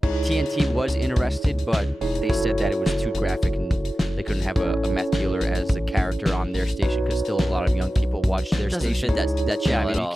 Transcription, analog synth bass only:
0.03 0.43 C#2 loud
0.60 0.80 C#2 loud
0.88 1.08 C#2 loud
1.17 1.36 C#2 loud
1.44 1.64 C#2 loud
1.73 1.93 C#2 loud
2.01 2.21 E1 loud
2.30 2.69 F#1 loud
2.86 3.06 F#1 loud
3.14 3.34 F#1 loud
3.43 3.63 F#1 loud
3.71 3.91 F#1 loud
3.99 4.19 F#1 loud
4.28 4.48 G#1 loud
4.56 4.96 A1 loud
5.13 5.32 A1 loud
5.41 5.61 A1 loud
5.70 5.89 A1 loud
5.97 6.17 A1 loud
6.26 6.46 A1 loud
6.54 6.74 A1 medium
6.82 7.22 B1 loud
7.39 7.59 B1 loud
7.67 7.87 B1 loud
7.96 8.16 B1 loud
8.24 8.44 B1 loud
8.52 8.72 B1 loud
8.81 9.00 B1 loud
9.09 9.48 C#2 loud
9.65 9.85 C#2 loud
9.94 9.98 C#2 loud

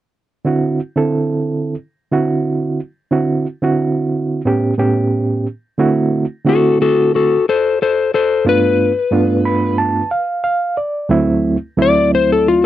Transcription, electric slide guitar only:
6.49 6.81 F#4 medium
6.49 6.80 A4 medium
6.82 7.12 F#4 medium
6.82 7.13 A4 medium
7.15 7.45 F#4 medium
7.15 7.47 A4 medium
7.49 7.79 A4 medium
7.49 7.80 C5 medium
7.82 8.12 A4 medium
7.82 8.13 C5 medium
8.14 8.45 A4 medium
8.14 8.46 C5 medium
8.49 9.77 B4 medium
11.82 12.13 D5 medium
12.15 12.30 C5 medium
12.32 12.47 A4 medium
12.48 12.64 F4 medium

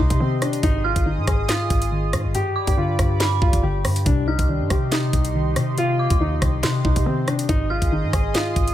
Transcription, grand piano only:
0.00 0.18 D#4 medium
0.20 0.40 C4 medium
0.42 0.61 D4 medium
0.63 0.83 D#4 loud
0.84 1.04 F4 medium
1.06 1.25 D#4 medium
1.28 1.47 G#4 medium
1.49 2.31 F4 medium
2.35 2.66 G4 medium
2.67 2.77 G4 medium
2.77 3.38 F4 medium
3.41 3.61 F4 medium
3.63 4.03 G4 medium
4.06 4.25 D4 loud
4.27 4.47 D#4 medium
4.49 4.68 D4 medium
4.70 4.90 G4 medium
4.92 5.74 D#4 medium
5.78 6.09 F4 loud
6.10 6.19 F4 medium
6.21 6.81 D#4 medium
6.85 7.04 D#4 medium
7.06 7.26 C4 medium
7.28 7.47 D4 medium
7.49 7.68 D#4 loud
7.70 7.90 F4 medium
7.92 8.11 D#4 medium
8.13 8.33 G#4 medium
8.35 8.73 F4 medium

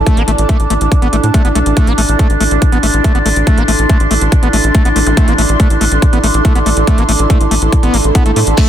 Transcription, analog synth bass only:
0.17 0.24 A1 medium
0.28 0.35 A1 loud
0.38 0.46 A1 medium
0.60 0.67 A1 medium
0.70 0.78 A1 medium
0.81 0.88 A1 medium
1.02 1.09 A1 medium
1.13 1.20 A1 medium
1.23 1.31 A2 medium
1.45 1.52 A1 medium
1.55 1.63 B1 loud
1.66 1.73 A1 medium
1.87 1.95 A1 medium
1.98 2.05 A1 loud
2.09 2.16 A1 medium
2.30 2.37 A1 medium
2.41 2.48 A1 medium
2.51 2.58 A1 medium
2.72 2.80 A1 medium
2.83 2.90 A1 loud
2.94 3.01 A1 medium
3.15 3.22 A1 medium
3.26 3.33 A1 loud
3.36 3.43 A1 medium
3.58 3.65 A1 medium
3.68 3.75 A1 loud
3.79 3.86 A1 medium
4.00 4.07 A1 medium
4.11 4.18 A1 medium
4.21 4.29 A1 loud
4.43 4.50 A1 medium
4.53 4.60 A1 loud
4.64 4.71 A1 medium
4.85 4.92 A1 medium
4.96 5.03 A1 loud
5.06 5.14 A1 medium
5.28 5.35 A1 medium
5.38 5.46 A1 loud
5.49 5.56 A1 medium
5.70 5.78 A1 medium
5.81 5.88 A1 loud
5.92 5.99 A1 medium
6.13 6.20 A1 medium
6.23 6.31 A1 loud
6.34 6.41 A1 medium
6.55 6.63 A1 medium
6.66 6.73 A1 loud
6.77 6.84 A1 medium
6.98 7.05 A1 medium
7.09 7.16 A1 loud
7.19 7.26 A1 medium
7.41 7.48 A1 medium
7.51 7.58 A1 medium
7.62 7.69 A1 medium
7.83 7.90 A1 medium
7.94 8.01 A1 loud
8.04 8.12 A1 medium
8.26 8.33 A1 medium
8.36 8.43 A2 loud
8.47 8.54 A1 medium

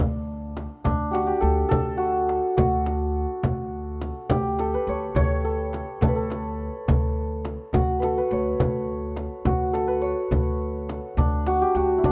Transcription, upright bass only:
0.00 0.66 D2 medium
0.85 1.30 D2 medium
1.42 1.64 D2 medium
1.71 2.38 D2 medium
2.58 3.24 D2 medium
3.44 4.10 D2 medium
4.30 4.74 D2 medium
4.87 5.09 D2 medium
5.15 5.82 D2 medium
6.01 6.68 D2 medium
6.88 7.55 D2 medium
7.75 8.19 D2 medium
8.31 8.53 D2 medium
8.60 9.26 D2 medium
9.45 10.12 D2 medium
10.31 10.98 D2 medium
11.17 11.62 D2 medium
11.75 11.97 D2 medium
12.04 12.11 D2 medium

